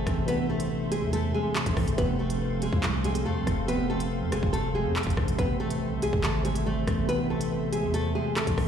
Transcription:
Already playing: tine electric piano C3 E3 A3 C4, nylon-string guitar A3 A4, analog synth pad A4 C5 E5 C6, impact
0.04 808-style bass A1, tine electric piano C3 E3 A3, kick, cross-stick, closed hi-hat
0.09 tine electric piano C4
0.25 tine electric piano C3 E3 A3, nylon-string guitar B3 B4, closed hi-hat
0.30 tine electric piano D4
0.49 nylon-string guitar A3 A4
0.60 closed hi-hat
0.92 nylon-string guitar G#3 G#4, closed hi-hat
1.02 808-style bass E2
1.13 nylon-string guitar A3 A4, closed hi-hat
1.32 tine electric piano C3 E3 A3, nylon-string guitar G#3 G#4
1.37 tine electric piano C4
1.55 nylon-string guitar A3 A4, clap, closed hi-hat
1.66 808-style bass A1, kick, closed hi-hat
1.74 808-style bass A1, tine electric piano C3 E3 A3, kick, cross-stick, open hi-hat
1.79 tine electric piano C4
1.88 closed hi-hat
1.96 808-style bass F1, tine electric piano C3 F3 A3, nylon-string guitar B3 B4, analog synth pad C5 F5, kick, closed hi-hat
2.01 tine electric piano C4
2.19 nylon-string guitar A3 A4
2.28 tine electric piano C3 F3 A3, closed hi-hat
2.33 tine electric piano D4
2.62 nylon-string guitar G#3 G#4, closed hi-hat
2.73 808-style bass C2, kick
2.83 nylon-string guitar A3 A4, clap, closed hi-hat
3.03 tine electric piano C3 F3 A3, nylon-string guitar G#3 G#4, closed hi-hat
3.08 tine electric piano C4
3.15 closed hi-hat
3.26 808-style bass F2, nylon-string guitar A3 A4
3.36 808-style bass C2
3.44 808-style bass F1, tine electric piano C3 F3 A3, kick, cross-stick, closed hi-hat
3.49 tine electric piano C4
3.66 tine electric piano C3 F3 A3, nylon-string guitar B3 B4, closed hi-hat
3.71 tine electric piano C4
3.90 nylon-string guitar A3 A4
4.00 closed hi-hat
4.22 808-style bass F2
4.32 808-style bass F1, nylon-string guitar G#3 G#4, cross-stick, closed hi-hat
4.43 808-style bass F1, kick
4.53 nylon-string guitar A3 A4, closed hi-hat
4.72 tine electric piano C3 F3 A3, nylon-string guitar G#3 G#4
4.77 tine electric piano C4
4.85 808-style bass F2
4.96 nylon-string guitar A3 A4, clap, closed hi-hat
5.03 808-style bass F1, kick, closed hi-hat
5.10 closed hi-hat
5.14 808-style bass A1, tine electric piano C3 F3 A3, kick, cross-stick
5.19 tine electric piano D4
5.28 closed hi-hat
5.36 808-style bass A1, tine electric piano C3 E3 A3, nylon-string guitar B3 B4, analog synth pad E5, kick, closed hi-hat
5.41 tine electric piano C4
5.60 nylon-string guitar A3 A4
5.68 tine electric piano C3 E3 A3, closed hi-hat
5.73 tine electric piano C4
5.92 808-style bass C2
6.02 nylon-string guitar G#3 G#4, closed hi-hat
6.13 808-style bass G#1, kick
6.24 nylon-string guitar A3 A4, clap, closed hi-hat
6.43 tine electric piano C3 E3 A3, nylon-string guitar G#3 G#4, closed hi-hat
6.48 tine electric piano C4
6.55 closed hi-hat
6.66 nylon-string guitar A3 A4
6.85 808-style bass A1, tine electric piano C3 E3 A3, kick, cross-stick, closed hi-hat
6.90 tine electric piano B3
7.05 tine electric piano C3 E3 A3, nylon-string guitar B4, closed hi-hat
7.09 nylon-string guitar B3, tine electric piano C4
7.30 nylon-string guitar A3 A4
7.41 closed hi-hat
7.72 nylon-string guitar G#3 G#4, closed hi-hat
7.83 808-style bass E2
7.94 nylon-string guitar A3 A4, closed hi-hat
8.13 tine electric piano C3 E3 A3, nylon-string guitar G#3 G#4
8.18 tine electric piano C4
8.36 nylon-string guitar A3 A4, clap, closed hi-hat
8.47 808-style bass A1, kick, closed hi-hat
8.56 808-style bass A1, tine electric piano C3 E3 A3, kick, cross-stick, open hi-hat
8.61 tine electric piano C4

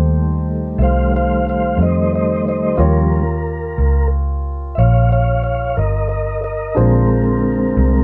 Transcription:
Already playing: fingered electric bass D#2, tonewheel organ D#3 G3 A3, grand piano D#4 G4 A4 C5
0.78 fingered electric bass C2, tonewheel organ C5 E5
0.83 tonewheel organ F5
1.16 tonewheel organ C5 F5
1.49 tonewheel organ C5 F5
1.78 fingered electric bass F2
1.82 tonewheel organ C5 D#5
2.15 tonewheel organ C5 D#5
2.48 tonewheel organ C5 D#5
2.76 fingered electric bass D#2, tonewheel organ F3 G3 C#4 A#4, grand piano F4 G4 A#4 C#5
3.78 fingered electric bass C#2
4.75 fingered electric bass A#1, tonewheel organ C#5 E5 F5
5.12 tonewheel organ C#5 F5
5.44 tonewheel organ C#5 F5
5.77 fingered electric bass G1, tonewheel organ A#4 D#5
6.09 tonewheel organ A#4 D#5
6.44 tonewheel organ A#4 D#5
6.75 fingered electric bass A#1, tonewheel organ D3 G#3, grand piano D4 F4 G#4 C5
6.79 tonewheel organ C4 A#4
7.77 fingered electric bass C2

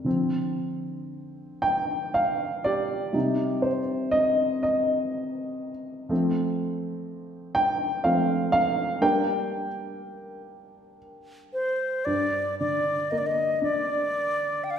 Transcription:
0.04 upright piano D3 F3 C4
1.62 upright piano G5
2.14 upright piano F5
2.64 upright piano G4 D5
3.13 upright piano C3 G3 D#4
3.62 upright piano C5
4.11 upright piano D#5
4.63 upright piano D#5
6.09 upright piano F3 A3 C4
7.55 upright piano G5
8.04 upright piano F3 A3 C4 F5
8.52 upright piano F5
9.01 upright piano G3 A#3 D4 A#4 G5
11.53 flute C5
12.05 upright piano G2, flute D5
12.59 upright piano D3, flute D5
13.11 upright piano A#3, flute D#5
13.18 flute D5
13.26 flute D#5
13.62 upright piano D4, flute D5
14.64 flute G5
14.70 flute F5

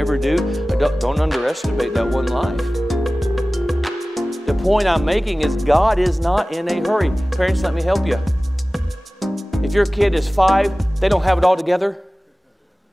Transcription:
Already playing: 808-style bass G#1
0.06 shaker
0.22 marimba C5, shaker
0.37 808-style bass A#1, synth pluck G#3 C4 D#4, marimba A#4, cross-stick, closed hi-hat, shaker
0.54 shaker
0.69 808-style bass G#1, marimba C5, kick, shaker
0.85 cross-stick, shaker
1.01 closed hi-hat, shaker
1.17 808-style bass C2, kick, shaker
1.32 cross-stick, clap, shaker
1.48 shaker
1.64 synth pluck G#3 C4 D#4, marimba G#4, kick, closed hi-hat, shaker
1.80 cross-stick, shaker
1.95 808-style bass A#1, synth pluck A#3 C#4 F4, marimba F4, kick, shaker
2.12 shaker
2.27 cross-stick, closed hi-hat, shaker
2.43 808-style bass A#1, synth pluck A#3 C#4 F4, marimba F4, kick, shaker
2.59 cross-stick, shaker
2.75 marimba A#4, shaker
2.90 808-style bass C2, synth pluck A#3 C#4 F4, marimba G#4, closed hi-hat, shaker
3.06 cross-stick, shaker
3.22 808-style bass A#1, marimba G4, shaker
3.38 cross-stick, shaker
3.54 marimba F4, closed hi-hat, shaker
3.69 808-style bass C#2, cross-stick, shaker
3.85 clap, shaker
4.01 shaker
4.17 synth pluck A#3 C#4 F4, closed hi-hat, shaker
4.33 shaker
4.48 808-style bass F1, synth pluck G#3 C4 F4, kick, shaker
4.64 shaker
4.80 closed hi-hat, shaker
4.95 808-style bass F1, synth pluck G#3 C4 F4, kick, shaker
5.11 shaker
5.27 shaker
5.43 808-style bass G1, synth pluck G#3 C4 F4, cross-stick, closed hi-hat, shaker
5.59 shaker
5.75 808-style bass F1, kick, shaker
5.91 shaker
6.06 kick, closed hi-hat, shaker
6.22 808-style bass G#1, shaker
6.38 cross-stick, shaker
6.53 shaker
6.69 synth pluck G#3 C4 F4, closed hi-hat, shaker
6.85 cross-stick, shaker
7.01 808-style bass C2, synth pluck G3 C4 D#4, kick, shaker
7.17 shaker
7.32 cross-stick, closed hi-hat, shaker
7.48 808-style bass C2, synth pluck G3 C4 D#4, kick, shaker
7.64 cross-stick, shaker
7.80 shaker
7.95 808-style bass C#2, synth pluck G3 C4 D#4, closed hi-hat, shaker
8.11 cross-stick, shaker
8.27 808-style bass C2, kick, shaker
8.43 shaker
8.59 closed hi-hat, shaker
8.74 808-style bass D#2, kick, cross-stick, shaker
8.90 shaker
9.06 shaker
9.22 synth pluck G3 C4 D#4, closed hi-hat, shaker
9.38 shaker
9.53 808-style bass G#1, synth pluck G#3 C4 D#4, kick, shaker
9.70 shaker
9.85 closed hi-hat, shaker
10.01 808-style bass G#1, synth pluck G#3 C4 D#4, kick, shaker
10.17 shaker
10.33 shaker
10.48 808-style bass A#1, synth pluck G#3 C4 D#4, cross-stick, closed hi-hat, shaker
10.64 shaker
10.80 808-style bass G#1, kick, shaker
10.96 shaker
11.12 kick, closed hi-hat, shaker
11.27 808-style bass C2, shaker
11.43 cross-stick, shaker

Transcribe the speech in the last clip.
ever do, I don't, don't underestimate that one life. The point I'm making is God is not in a hurry. Parents, let me help you. If your kid is five, they don't have it all together,